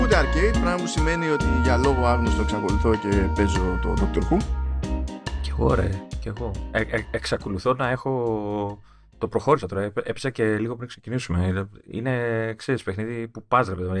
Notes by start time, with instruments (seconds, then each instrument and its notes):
Already playing: melodica C#5
0.12 sub bass A#1, kick, cross-stick, closed hi-hat
0.54 clean electric guitar A#3 C#4 F4, melodica G#4, kick, closed hi-hat
0.78 clean electric guitar A#3 C#4 F4, closed hi-hat
0.97 melodica A#4, kick, closed hi-hat
1.40 sub bass D#2, clean electric guitar G3 A#3 D#4, kick, closed hi-hat
1.64 clean electric guitar G3 A#3 D#4, closed hi-hat
1.84 sub bass D#2, kick, cross-stick, closed hi-hat
2.25 sub bass C#2, clean electric guitar G3 A#3 D#4, kick, open hi-hat
2.49 clean electric guitar G3 A#3 D#4, closed hi-hat
2.69 sub bass D#2, kick, closed hi-hat
2.94 cross-stick
3.12 sub bass D#2, clean electric guitar G3 A#3 D#4, kick, closed hi-hat
3.36 sub bass D#2, clean electric guitar G3 A#3 D#4, closed hi-hat
3.55 sub bass A#1, kick, cross-stick, closed hi-hat
3.97 clean electric guitar G3 A#3 D#4, melodica G#4, kick, closed hi-hat
4.22 closed hi-hat
4.40 sub bass C2, kick, closed hi-hat
4.83 sub bass C2, clean electric guitar G3 C4 D#4, kick, closed hi-hat
5.07 clean electric guitar G3 C4 D#4, closed hi-hat
5.26 sub bass C#2, kick, cross-stick, closed hi-hat
5.69 clean electric guitar G3 C4 D#4, kick, open hi-hat
5.93 clean electric guitar G3 C4 D#4, closed hi-hat
6.11 kick, closed hi-hat
6.37 sub bass C2, cross-stick
6.54 sub bass A#1, clean electric guitar G3 C4 D#4, kick, closed hi-hat
6.79 clean electric guitar G3 C4 D#4, closed hi-hat
6.98 sub bass C2, kick, cross-stick, closed hi-hat
7.40 clean electric guitar G3 C4 D#4, kick, closed hi-hat
7.65 clean electric guitar G3 C4 D#4, closed hi-hat
7.83 kick, closed hi-hat
8.25 sub bass F1, clean electric guitar G#3 C4 F4, kick, closed hi-hat
8.50 clean electric guitar G#3 C4 F4, closed hi-hat
8.69 sub bass G#1, kick, cross-stick, closed hi-hat
9.12 sub bass G1, clean electric guitar G#3 C4 F4, kick, closed hi-hat
9.36 clean electric guitar G#3 C4 F4, cross-stick, closed hi-hat
9.54 sub bass G#1, kick, closed hi-hat
9.98 sub bass G#1, clean electric guitar G#3 C4 F4, kick, closed hi-hat
10.22 sub bass G#1, clean electric guitar G#3 C4 F4, closed hi-hat
10.41 sub bass F1, kick, cross-stick, closed hi-hat
10.84 clean electric guitar G#3 C4 F4, kick, closed hi-hat
11.08 closed hi-hat